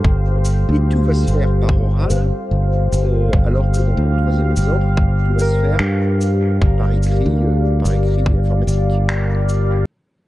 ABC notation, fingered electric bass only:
X:1
M:4/4
L:1/16
Q:"Swing 16ths" 1/4=73
K:Bb
V:1 name="Fingered electric bass" clef=bass
G,,,3 D,,3 G,,,4 G,,, z G,,,2 G,,,2 | G,,,3 D,,3 G,,,6 G,,4 | G,,,3 D,,3 G,,,4 G,,,6 |]